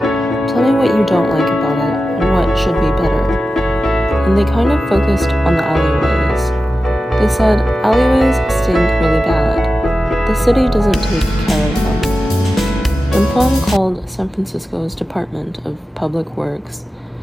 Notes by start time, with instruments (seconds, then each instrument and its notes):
0.03 grand piano A2 C#4 E4 A4 C#5
0.30 grand piano C#4 E4 A4 C#5
0.57 grand piano C#4 E4 A4 B4
0.85 grand piano C#4 E4 A4 C#5
1.12 grand piano C#4 E4 A4 C#5
1.38 grand piano C#4 E4 A4 C#5
1.80 grand piano E5 A5
1.93 grand piano C#5 F#5
2.07 grand piano B4 E5
2.20 analog synth bass F#1, grand piano E4 F#4 A4 C#5
2.47 grand piano E4 F#4 A4 C#5
2.74 analog synth bass F#1, grand piano E4 F#4 A4 C#5
3.02 analog synth bass F#1, grand piano E4 F#4 A4 C#5
3.29 grand piano E4 F#4 A4 C#5
3.56 analog synth bass F#1, grand piano E4 F#4 A4 C#5
3.83 analog synth bass A1, grand piano E4 F#4 A4 E5
4.10 analog synth bass C#2, grand piano C#3 E4 G#4 B4 C#5
4.65 grand piano E4 G#4 B4 E5
4.93 analog synth bass C#2, grand piano E4 G#4 B4 E5
5.20 analog synth bass C#2, grand piano E4 G#4 B4 E5
5.47 grand piano E4 G#4 B4 E5
5.75 analog synth bass C#2, grand piano E4 G#4 B4 C#5
6.02 analog synth bass C#2, grand piano E4 G#4 B4 E5
6.29 analog synth bass B1, grand piano B2 F#4 A4 B4 D5
6.83 grand piano F#4 A4 B4 D5
7.10 analog synth bass B1, grand piano F#4 A4 B4 D5
7.38 analog synth bass B1, grand piano F#4 A4 B4 D5
7.65 grand piano F#4 A4 B4 D5
7.91 analog synth bass B1, grand piano F#4 A4 B4 D5
8.19 analog synth bass B1, grand piano F#4 A4 B4 E5
8.47 analog synth bass G#1, grand piano F#4 A4 B4 C#5
8.73 analog synth bass A1, grand piano A2 E4 A4 C#5 E5
9.01 grand piano E4 A4 C#5 E5
9.29 analog synth bass A1, grand piano E4 A4 C#5 E5
9.56 analog synth bass A1, grand piano E4 A4 C#5 F#5
9.83 analog synth bass E1, grand piano E3 E4 G#4 B4 E5
10.11 analog synth bass E1, grand piano E4 G#4 B4 E5
10.39 analog synth bass G#1, grand piano B4 E5
10.52 grand piano C#5 F#5
10.67 analog synth bass F1
10.80 grand piano D5 G#5
10.93 analog synth bass F#1, grand piano E3 G#3 A3, kick, crash
11.21 analog synth bass F#1, kick, closed hi-hat
11.48 analog synth bass F#1, snare, closed hi-hat
11.74 analog synth bass F#1, grand piano A3 F#4, closed hi-hat
12.02 analog synth bass F#1, grand piano C#4 A4, kick, closed hi-hat
12.30 analog synth bass F#2, closed hi-hat
12.44 snare
12.57 analog synth bass F#1, grand piano E4 B4, snare, closed hi-hat
12.85 analog synth bass C#2, kick, closed hi-hat
13.12 grand piano E3 G#3 B3 E4 C#5, closed hi-hat
13.40 analog synth bass C#2, closed hi-hat
13.54 closed hi-hat
13.67 analog synth bass C#2, snare, closed hi-hat